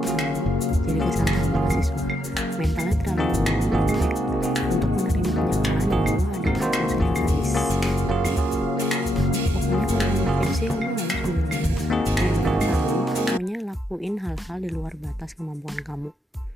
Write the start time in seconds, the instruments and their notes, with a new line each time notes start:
Already playing: string machine C#3 F#3 A#3 F5
0.04 tine electric piano A#3 C#4 F4 F#4, cabasa
0.09 tine electric piano G#4
0.19 finger snap, cabasa
0.35 cabasa
0.46 fretless electric bass F#1
0.61 cabasa
0.73 fretless electric bass F#1, kick, cabasa
0.88 fretless electric bass C#2, cabasa
0.99 tine electric piano A#3 C#4 F4 F#4 G#4
1.16 fretless electric bass F#1, cabasa
1.27 finger snap, cabasa
1.43 cabasa
1.54 fretless electric bass F#1, tine electric piano A#3 C#4 F4 F#4 G#4
1.70 fretless electric bass F#2, cabasa, claves
1.82 kick, cabasa
1.98 cabasa
2.10 claves
2.24 cabasa
2.37 finger snap, cabasa
2.52 cabasa
2.64 kick
2.79 cabasa, claves
2.91 fretless electric bass G#1, string machine C3 G#3 F#4, kick, cabasa
3.06 fretless electric bass D#2, cabasa
3.18 tine electric piano A#3 C4 D#4 F#4 G#4
3.34 fretless electric bass G#1, cabasa
3.46 finger snap, cabasa
3.61 cabasa
3.72 fretless electric bass G#1, tine electric piano A#3 C4 D#4 F#4 G#4
3.88 fretless electric bass G#2, cabasa, claves
3.99 tine electric piano A#3 C4 D#4 F#4 G#4, kick, cabasa
4.16 cabasa
4.41 tine electric piano A#3 C4 D#4 F#4, cabasa
4.45 tine electric piano G#4
4.56 finger snap, cabasa
4.71 cabasa
4.82 fretless electric bass G#1
4.98 cabasa
5.10 fretless electric bass G#1, kick, cabasa
5.24 fretless electric bass D#2, cabasa
5.36 tine electric piano A#3 C4 D#4 F#4 G#4
5.52 fretless electric bass G#1, cabasa
5.64 finger snap, cabasa
5.80 cabasa
5.90 fretless electric bass G#1, tine electric piano A#3 C4 D#4 F#4 G#4
6.06 fretless electric bass G#2, cabasa, claves
6.19 kick, cabasa
6.34 cabasa
6.45 fretless electric bass G#2, tine electric piano A#3 C4 D#4 F#4 A#4, kick, claves
6.60 tine electric piano A#3 C4 D#4 F#4 C5, cabasa
6.73 finger snap, cabasa
6.88 cabasa
7.00 fretless electric bass G#1, tine electric piano A#3 C#4 F4 F#4 G#4, kick
7.15 fretless electric bass D#2, cabasa, claves
7.27 fretless electric bass F#1, string machine C#3 F#3 A#3 F5, kick, open hi-hat, cabasa
7.43 fretless electric bass C#2, cabasa
7.55 tine electric piano A#3 C#4 F4 F#4 G#4
7.70 fretless electric bass F#1, open hi-hat, cabasa
7.82 finger snap, open hi-hat, cabasa
7.97 cabasa
8.09 fretless electric bass F#1, tine electric piano A#3 C#4 F4 F#4 G#4
8.24 fretless electric bass F#2, open hi-hat, high conga, cabasa, claves
8.36 tine electric piano A#3 C#4 F4 F#4 G#4, kick, open hi-hat, cabasa
8.52 cabasa
8.77 tine electric piano A#3 C#4 F4 F#4, open hi-hat, cabasa
8.82 tine electric piano G#4
8.91 finger snap, cabasa
9.06 cabasa
9.18 fretless electric bass F#1
9.33 open hi-hat, high conga, cabasa
9.46 fretless electric bass F#1, kick, open hi-hat, cabasa
9.61 fretless electric bass C#2, cabasa
9.72 tine electric piano A#3 C#4 F4 F#4 G#4
9.88 fretless electric bass F#1, open hi-hat, cabasa
10.00 finger snap, open hi-hat, cabasa
10.16 cabasa
10.26 fretless electric bass F#1, tine electric piano A#3 C#4 F4 F#4 G#4
10.43 fretless electric bass F#2, open hi-hat, high conga, low conga, cabasa, claves
10.55 kick, open hi-hat, cabasa
10.70 low conga, cabasa
10.82 claves
10.98 open hi-hat, cabasa
11.09 finger snap, open hi-hat, cabasa
11.24 low conga, cabasa
11.37 kick
11.51 open hi-hat, high conga, cabasa, claves
11.64 fretless electric bass G#1, string machine C3 G#3 F#4, kick, open hi-hat, cabasa
11.79 fretless electric bass D#2, cabasa
11.90 tine electric piano A#3 C4 D#4 F#4 G#4
12.06 fretless electric bass G#1, open hi-hat, cabasa
12.17 finger snap, open hi-hat, cabasa
12.34 cabasa
12.45 fretless electric bass G#1, tine electric piano A#3 C4 D#4 F#4 G#4
12.61 fretless electric bass G#2, open hi-hat, high conga, cabasa, claves
12.72 tine electric piano A#3 C4 D#4 F#4 G#4, kick, open hi-hat, cabasa
12.88 cabasa
13.13 tine electric piano A#3 C4 D#4 F#4, open hi-hat, cabasa
13.18 tine electric piano G#4
13.27 finger snap, open hi-hat, cabasa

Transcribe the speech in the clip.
uh, jadi kesalahan mahasiswa. Mentalnya terlalu lembek untuk menerima kenyataan bahwa ada banyak dosen yang sadis. Pokoknya kalau kamu skripsi kamu harus benar-benar punya mental tangguh, pokoknya lakuin hal-hal di luar batas kemampuan kamu.